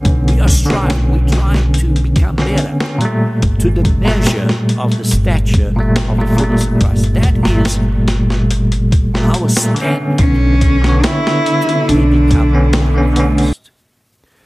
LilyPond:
<<
  \new Staff \with { instrumentName = "Cello" } { \time 4/4 \key b \minor \tempo 4 = 71 r1 | r1 | r1 | cis'4 e'4 d'4 b8 a8 | }
  \new Staff \with { instrumentName = "Tine electric piano" } { \time 4/4 \key b \minor <d b cis'>8. <d b cis'>2 <d b cis'>8 <d b cis'>16 <ais, g a>8~ | <ais, g a>8. <bes, g a>2 <bes, g a>8 <bes, g a>16 <bes, g a>8~ | <bes, g a>8. <bes, g a>2 <bes, g a>8 <bes, g a>16 <d b cis'>8~ | <d b cis'>8. <d b cis''>2 <d b cis'>8 <d b cis'>16 <d b cis'>8 | }
  \new Staff \with { instrumentName = "String section" } { \clef bass \time 4/4 \key b \minor r1 | r1 | r1 | d1 | }
  \new Staff \with { instrumentName = "Upright bass" } { \clef bass \time 4/4 \key b \minor b,,8. b,,2~ b,,16 r4 | g,,4 r4 g,,2 | g,,8. g,,2~ g,,16 r4 | b,,4 r4 b,,2 | }
  \new DrumStaff \with { instrumentName = "Drums" } \drummode { \time 4/4 <hh bd>16 hh16 <hh bd>16 sn16 <hh sn>8 <hh sn>16 sn16 hh16 hh16 <hh bd>16 sn16 hh16 sn16 hh8 | <hh bd>8 <hh bd>16 sn16 <hh sn>16 sn16 hh16 hh16 hh8 <hh bd>8 <hh sn>8 hh16 hh16 | <hh bd>16 hh16 <hh bd>16 sn16 <hh sn>8 <hh sn>16 sn16 hh16 hh16 <hh bd>16 sn16 hh16 sn16 hh8 | <hh bd>8 <hh bd>16 sn16 <hh sn>16 sn16 hh16 hh16 hh8 <hh bd>8 <hh sn>8 hh16 hh16 | }
>>